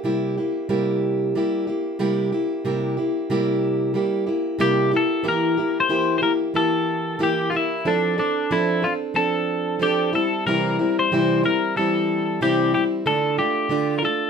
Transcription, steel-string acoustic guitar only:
0.04 0.37 C3 medium
0.04 0.37 G3 medium
0.04 0.37 A#3 medium
0.04 0.37 E4 medium
0.04 0.36 G4 medium
0.37 0.69 A#3 soft
0.37 0.69 E4 soft
0.37 0.69 G4 soft
0.69 1.35 C3 medium
0.69 1.35 G3 medium
0.69 1.35 A#3 medium
0.69 1.37 E4 medium
0.69 1.37 G4 medium
1.35 1.68 G3 medium
1.35 1.68 A#3 medium
1.35 1.67 E4 medium
1.35 1.66 G4 medium
1.67 1.99 A#3 soft
1.67 1.99 E4 soft
1.67 2.00 G4 medium
1.99 2.32 C3 medium
1.99 2.32 G3 medium
1.99 2.33 A#3 loud
1.99 2.33 E4 medium
1.99 2.31 G4 loud
2.32 2.64 A#3 soft
2.32 2.65 E4 medium
2.32 2.65 G4 medium
2.65 2.98 C3 medium
2.65 2.98 G3 medium
2.65 2.98 A#3 medium
2.65 2.97 E4 medium
2.65 2.96 G4 medium
2.97 3.30 A#3 soft
2.97 3.30 E4 soft
2.97 3.30 G4 medium
3.30 3.95 C3 medium
3.30 3.94 G3 medium
3.30 3.95 A#3 medium
3.30 3.95 E4 loud
3.30 3.96 G4 medium
3.94 4.27 G3 medium
3.94 4.27 A#3 medium
3.94 4.26 E4 medium
3.94 4.25 G4 medium
4.27 4.59 A#3 soft
4.27 4.59 E4 medium
4.27 4.60 G4 medium
4.59 4.92 C3 loud
4.59 4.93 G3 medium
4.59 4.92 A#3 loud
4.59 4.92 E4 medium
4.59 4.90 G4 medium
4.91 5.23 A#3 soft
4.91 5.23 E4 medium
4.91 5.24 G4 medium
5.23 5.57 E3 medium
5.23 5.57 A#3 medium
5.23 5.58 E4 loud
5.23 5.56 G4 medium
5.57 5.88 A#3 soft
5.57 5.89 E4 medium
5.57 5.89 G4 soft
5.89 6.23 E3 medium
5.89 6.22 A#3 medium
5.89 6.21 E4 medium
5.89 6.20 G4 medium
6.21 6.54 A#3 soft
6.21 6.54 E4 soft
6.21 6.55 G4 soft
6.54 7.18 E3 medium
6.54 7.19 A#3 medium
6.54 7.19 E4 medium
6.54 7.20 G4 medium
7.19 7.53 E3 medium
7.19 7.53 A#3 medium
7.19 7.52 E4 medium
7.19 7.50 G4 loud
7.51 7.85 A#3 soft
7.51 7.85 E4 soft
7.51 7.85 G4 medium
7.85 8.18 F3 medium
7.85 8.18 C4 medium
7.85 8.17 D4 medium
7.85 8.17 A4 medium
8.18 8.50 C4 soft
8.18 8.51 D4 soft
8.18 8.51 A4 medium
8.51 8.84 F3 medium
8.51 8.84 C4 medium
8.51 8.83 D4 medium
8.51 8.81 A4 medium
8.82 9.14 C4 soft
8.82 9.15 D4 soft
8.82 9.16 A4 medium
9.14 9.78 F3 medium
9.14 9.80 C4 medium
9.14 9.80 D4 medium
9.14 9.81 A4 medium
9.79 10.13 F3 medium
9.79 10.13 C4 medium
9.79 10.14 D4 medium
9.79 10.12 A4 medium
10.13 10.46 G3 soft
10.13 10.47 C4 medium
10.13 10.46 E4 medium
10.46 10.79 C3 medium
10.46 10.79 E3 medium
10.46 10.79 G3 medium
10.46 10.79 C4 loud
10.46 10.78 E4 medium
10.79 11.11 G3 soft
10.79 11.12 C4 medium
10.79 11.12 E4 medium
11.12 11.44 C3 medium
11.12 11.44 E3 medium
11.12 11.44 G3 medium
11.12 11.43 C4 medium
11.12 11.42 E4 medium
11.43 11.76 G3 soft
11.43 11.77 C4 medium
11.43 11.76 E4 medium
11.77 12.40 E3 medium
11.77 12.41 G3 medium
11.77 12.41 C4 medium
11.77 12.41 E4 medium
12.41 12.74 C3 medium
12.41 12.74 E3 medium
12.41 12.74 G3 medium
12.41 12.74 C4 medium
12.41 12.73 E4 medium
12.74 13.06 G3 soft
12.74 13.07 C4 medium
12.74 13.07 E4 medium
13.06 13.39 D3 medium
13.06 13.39 A3 medium
13.06 13.38 D4 medium
13.06 13.37 F4 medium
13.38 13.69 A3 soft
13.38 13.70 D4 medium
13.38 13.71 F4 medium
13.69 14.03 D3 medium
13.69 14.04 A3 medium
13.69 14.03 D4 medium
13.69 14.01 F4 loud
14.02 14.30 A3 soft
14.02 14.30 D4 soft
14.02 14.30 F4 medium

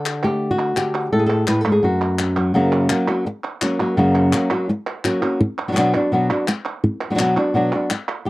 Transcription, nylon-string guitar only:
0.00 0.75 D3 medium
0.00 0.24 A4 medium
0.24 2.55 A3 medium
0.24 0.51 G4 medium
0.51 1.12 F#4 medium
0.76 1.10 D3 medium
0.76 1.13 G4 medium
1.13 1.47 A2 medium
1.13 1.25 A4 medium
1.19 1.62 G#4 medium
1.26 1.48 A4 medium
1.48 1.65 A2 medium
1.48 1.61 B4 medium
1.61 1.84 A4 medium
1.65 1.82 G#2 medium
1.72 1.84 G#4 medium
1.83 2.53 F#2 medium
1.83 2.55 F#4 medium
2.20 2.55 C#4 soft
2.37 2.53 F#3 medium
2.54 2.89 F#2 medium
2.54 2.90 C#3 medium
2.54 2.88 F#3 medium
2.54 2.89 A#3 medium
2.54 2.90 C#4 medium
2.54 2.90 F#4 medium
2.89 3.07 F#3 medium
2.89 3.08 A#3 medium
2.89 3.07 C#4 medium
2.89 3.06 F#4 medium
3.08 3.25 F#3 soft
3.08 3.25 A#3 soft
3.08 3.26 C#4 medium
3.08 3.25 F#4 medium
3.26 muted nylon-string guitar stroke medium
3.62 3.80 F#3 soft
3.62 3.80 A#3 medium
3.62 3.80 C#4 medium
3.62 3.78 F#4 medium
3.80 3.97 F#3 soft
3.80 3.97 A#3 medium
3.80 3.97 C#4 medium
3.80 3.97 F#4 medium
3.97 4.32 F#2 medium
3.97 4.33 C#3 medium
3.97 4.32 F#3 medium
3.97 4.33 A#3 medium
3.97 4.33 C#4 medium
3.97 4.33 F#4 medium
4.33 4.50 F#3 medium
4.33 4.51 A#3 medium
4.33 4.51 C#4 medium
4.33 4.50 F#4 medium
4.51 4.69 F#3 soft
4.51 4.69 A#3 medium
4.51 4.69 C#4 medium
4.51 4.68 F#4 medium
4.69 muted nylon-string guitar stroke medium
5.05 5.23 F#3 medium
5.05 5.22 A#3 medium
5.05 5.22 C#4 medium
5.05 5.21 F#4 medium
5.22 5.41 F#3 soft
5.22 5.40 A#3 soft
5.22 5.40 C#4 medium
5.22 5.40 F#4 medium
5.41 muted nylon-string guitar stroke medium
5.68 5.71 F#3 medium
5.68 5.72 B3 medium
5.68 5.72 D4 medium
5.68 5.73 F#4 medium
5.72 5.76 F#3 medium
5.72 5.76 B3 medium
5.72 5.77 D4 medium
5.72 5.77 F#4 medium
5.77 5.94 B2 medium
5.77 5.94 F#3 medium
5.77 5.94 B3 medium
5.77 5.94 D4 medium
5.77 5.94 F#4 loud
5.95 6.12 B3 medium
5.95 6.12 D4 medium
5.95 6.12 F#4 medium
6.12 6.29 B2 medium
6.12 6.29 F#3 medium
6.12 6.30 B3 medium
6.12 6.30 D4 medium
6.12 6.29 F#4 medium
6.30 6.47 B3 soft
6.30 6.47 D4 medium
6.30 6.47 F#4 soft
6.48 muted nylon-string guitar stroke medium
6.84 muted nylon-string guitar stroke medium
7.10 7.14 F#3 soft
7.10 7.14 B3 medium
7.10 7.15 D4 medium
7.10 7.15 F#4 medium
7.15 7.18 F#3 medium
7.15 7.19 B3 medium
7.15 7.19 D4 medium
7.15 7.19 F#4 medium
7.19 7.36 B2 medium
7.19 7.36 F#3 medium
7.19 7.37 B3 medium
7.19 7.37 D4 medium
7.19 7.36 F#4 loud
7.37 7.54 B3 soft
7.37 7.55 D4 medium
7.37 7.54 F#4 medium
7.54 7.71 B2 medium
7.54 7.72 F#3 medium
7.54 7.72 B3 medium
7.54 7.72 D4 medium
7.54 7.71 F#4 medium
7.73 7.90 B3 soft
7.73 7.90 D4 soft
7.73 7.90 F#4 medium
7.90 muted nylon-string guitar stroke medium
8.25 8.30 F#2 medium
8.25 8.30 G4 medium

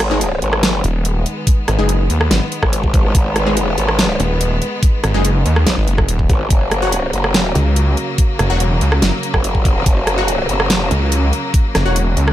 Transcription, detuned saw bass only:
0.84 1.24 D#1 loud
1.68 1.77 G#1 medium
1.79 2.08 F#1 medium
2.10 2.29 D#2 medium
2.31 2.40 G#1 loud
4.20 4.60 D#1 loud
5.04 5.13 G#1 medium
5.14 5.44 F#1 loud
5.46 5.65 D#2 medium
5.77 5.86 G#1 loud
5.88 6.07 F#1 medium
6.09 6.28 D#1 medium
7.55 7.96 C#2 loud
8.39 8.48 F#1 loud
8.50 8.80 E1 loud
8.81 9.01 C#2 medium
9.02 9.11 F#1 loud
10.91 11.31 C#2 loud
11.75 11.84 F#1 loud
11.86 12.15 E1 loud
12.17 12.33 C#2 medium

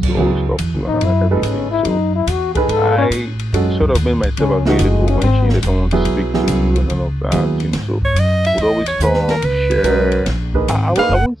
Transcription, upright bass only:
0.00 0.16 B1 medium
0.16 0.58 C#2 medium
0.59 0.74 E2 medium
0.74 0.87 C#2 medium
0.88 1.01 A1 medium
1.01 1.41 F#2 medium
1.42 1.83 G#2 medium
1.84 2.26 F#2 medium
2.27 2.67 E2 medium
2.68 3.09 G#2 medium
3.10 3.51 A2 medium
3.52 3.93 F#2 loud
3.94 4.21 D#2 medium
4.23 muted upright bass stroke soft
4.38 4.79 C#2 medium
4.79 5.20 F#1 loud
5.22 5.62 G#1 loud
5.63 6.04 E1 medium
6.05 6.46 B1 medium
6.48 6.88 C2 loud
6.89 7.30 C#2 medium
7.32 7.73 D#2 medium
7.73 8.14 G#2 medium
8.14 8.56 F#2 medium
8.57 8.98 E2 medium
8.99 9.40 D#2 medium
9.41 9.82 C#2 medium
9.83 10.24 B1 medium
10.26 10.67 A#1 medium
10.68 10.94 G#1 medium
10.97 muted upright bass stroke soft
11.09 11.26 F#1 medium

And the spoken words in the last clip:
to always talk to and everything. So I sort of made myself available when she needed someone to speak to and all of that, you know. So would always talk, share. I, I, I wouldn't